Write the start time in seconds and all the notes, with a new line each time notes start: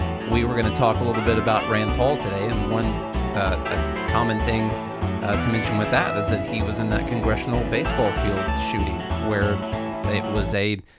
Already playing: A5
0.00 E2 A2 E3 F#3 G3 C#4 G4 A4 C#5 E5 A5
0.18 A2 F#3 G3 C#4 G4 A4 C#5 E5 A5, muted upright bass stroke
0.30 D2 D3 A3 C4 F#4 A4 D5 F#5 A5
0.50 C4 F#4 A4 D5 F#5 A5, muted upright bass stroke
0.62 E2 D3 A3 B3 C4 F#4 A4 D5 F#5 A5
0.81 D3 B3 C4 F#4 A4 D5 F#5 A5, muted upright bass stroke
0.93 F#2 D3 A3 C4 F#4 A4 D5 F#5 A5
1.13 C4 F#4 A4 D5 F#5 A5, muted upright bass stroke
1.25 E2 D3 A3 B3 C4 F#4 A4 C5 D5 E5 F#5 A5
1.45 D3 B3 C4 F#4 A4 D5 F#5 A5, muted upright bass stroke
1.56 D2 D3 A3 C4 F#4 A4 D5 F#5 A5
1.76 C4 F#4 A4 F#5, muted upright bass stroke
1.87 C2 D3 A3 B3 C4 F#4 A4 D5 F#5 A5
2.08 D3 B3 C4 F#4 A4 D5 F#5 A5, muted upright bass stroke
2.19 A1 D3 A3 C4 F#4 A4 D5 F#5 A5
2.39 C4 F#4 A4 D5 F#5 A5, muted upright bass stroke
2.51 F#1 D3 A3 B3 C4 F#4 A4 D5 F#5 A5 C6
2.71 D3 B3 C4 F#4 A4 D5 F#5 A5, muted upright bass stroke
2.81 A1 A2 E3 G3 C#4 G4 A4 C#5 E5 A5
3.02 G3 C#4 G4 A4 C#5 E5 A5, muted upright bass stroke
3.13 B1 A2 E3 F#3 G3 C#4 G4 A4 C#5 E5 B5
3.33 A2 F#3 G3 C#4 G4 A4 C#5 E5 A5, muted upright bass stroke
3.44 C#2 A2 E3 G3 C#4 G4 A4 C#5 E5 A5
3.65 G3 C#4 G4 A4 C#5 E5 F#5 A5, muted upright bass stroke
3.75 D2 A2 E3 F#3 G3 C#4 G4 A4 C#5 E5 A5
3.95 A2 F#3 G3 C#4 E4 G4 A4 C5 C#5 E5 A5, muted upright bass stroke
4.07 E2 A2 E3 G3 C#4 G4 A4 C#5 E5 A5
4.27 C#4 G4 A4 C#5 E5 A5, muted upright bass stroke
4.39 C#2 A2 E3 F#3 G3 C#4 G4 A4 C#5 E5 A5
4.58 A2 F#3 G3 C#4 G4 A4 C#5 E5 A5, muted upright bass stroke
4.69 A2 E3 G3 C#4 G4 C#5 E5 A5
4.74 A4
4.89 C#4 G4 A4 C#5 E5 A5, muted upright bass stroke
4.93 G3
5.01 F#2 A2 E3 F#3 G3 C#4 G4 A4 C#5 E5 A5
5.21 A2 F#3 G3 C#4 G4 A4 C#5 E5 A5, muted upright bass stroke
5.32 E2 B2 E3 G#3 D4 E4 B4 D5 E5 F#5 G#5
5.52 D4 E4 B4 D5 E5 F#5 G#5, muted upright bass stroke
5.63 E2 A2 C#3 E3 G#3 D4 E4 G#4 B4 E5 G#5
5.83 E2 C#3 D4 E4 G#4 B4 E5 G#5, muted upright bass stroke
5.95 E2 G#2 B2 G#3 D4 E4 B4 E5 G#5
6.15 D4 E4 B4 E5 G#5, muted upright bass stroke
6.26 E2 F#2 C#3 E3 G#3 D4 E4 B4 E5 G#5
6.47 E2 C#3 D4 E4 B4 E5 G#5, muted upright bass stroke
6.58 E2 B2 E3 G#3 D4 E4 B4 E5 G#5
6.79 D4 E4 B4 E5 G#5, muted upright bass stroke
6.90 A1 E2 C#3 E3 G#3 D4 E4 B4 E5 G#5
7.10 E2 C#3 D4 E4 B4 E5 F#5, muted upright bass stroke
7.22 B1 E2 B2 G#3 D4 E4 B4 E5 G#5
7.41 D4 E4 B4 E5 F#5, muted upright bass stroke
7.52 G#1 E2 C#3 E3 G#3 D4 E4 B4 E5 G#5
7.73 E2 C#3 D4 E4 B4 E5 G#5, muted upright bass stroke
7.84 A1 A2 E3 G3 C#4 E4 A4 C#5 E5 F#5 A5
8.04 G3 C#4 E4 A4 C#5 E5 F#5 A5, muted upright bass stroke
8.15 B1 A2 E3 F#3 G3 C#4 E4 G4 A4 C#5 E5 A5
8.35 A2 F#3 G3 C#4 E4 G4 A4 C#5 E5 A5, muted upright bass stroke
8.46 C#2 A2 E3 G3 C#4 E4 A4 C#5 E5 A5
8.67 G3 C#4 E4 A4 C#5 E5 A5, muted upright bass stroke
8.78 D2 A2 E3 F#3 G3 C#4 E4 A4 C#5 E5 A5
8.97 A2 F#3 G3 C#4 E4 A4 C#5 E5 A5, muted upright bass stroke
9.09 E2 A2 E3 G3 C#4 E4 A4 C#5 E5 A5
9.29 G3 C#4 E4 A4 C#5 E5 A5, muted upright bass stroke
9.40 F#2 A2 E3 F#3 G3 C#4 E4 A4 C#5 E5 A5
9.60 A2 F#3 G3 C#4 E4 A4 C#5 E5 A5, muted upright bass stroke
9.72 A2 E3 G3 C#4 E4 A4 C#5 E5 A5
9.91 G3 C#4 E4 A4 C#5 E5 A5, muted upright bass stroke
10.03 G2 A2 E3 F#3 G3 C#4 E4 A4 C#5 E5 A5
10.23 A2 F#3 G3 C#4 E4 A4 C#5 E5 A5, muted upright bass stroke
10.34 A1 A2 E3 G3 C#4 E4 A4 C#5 E5 A5